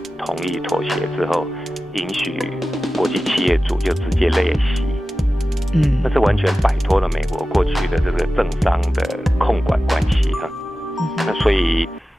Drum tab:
HH |x-----------x-----x--x--x--x--------x-----------------------------------x-----------------x-----|x-----------x-----x--x--x--x--------x-----------------------------------x-----x-----x-----x-----|x-----------x-----x--x--x--x--------x-----------------------------------x-----------------x-----|x-----------x-----x--x--x--x--------x-----------------------------------x---x---x---x-----x-----|
CP |------------------------------------------------x-----------------------------------------------|------------------------------------------------------------------------------------------------|------------------------------------------------x-----------------------------------------------|------------------------------------------------------------------------x-----------------------|
SD |------------------------------------------------------------------------------------------------|------------------------------------r-----------o-----o-----o-----o-----o-----o-----o-----o-----|------------------------------------------------------------------------------------------------|------------------------------------------------------------------------------------------------|
BD |------------------------------------------------------------------------------------------------|------------------------------------------------------------------------------------------------|o-----------------------------------o-----------------------o-----------------------------------|o-----------------------------------o-----------------------o-----------------o-----------------|

HH |x-----------x-----x--x--x--x--------x-----------------------------------x-----------------x-----|x-----------x-----x--x--x--x--------x-----------------------------------x-----x-----x-----x-----|------------------------------------------------------------------------------------------------|
CP |------------------------------------------------x-----------------------------------------------|------------------------------------------------------------------------x-----------------------|------------------------------------------------x-----------------------------------------------|
SD |------------------------------------------------------------------------------------------------|------------------------------------r-----------------------------------------------------------|------------------------------------------------------------------------------------------------|
BD |o-----------------------------------o-----------------------o-----------------------------------|o-----------------------------------o-----------------------o-----------------o-----o-----------|------------------------------------------------------------o-----------------------------------|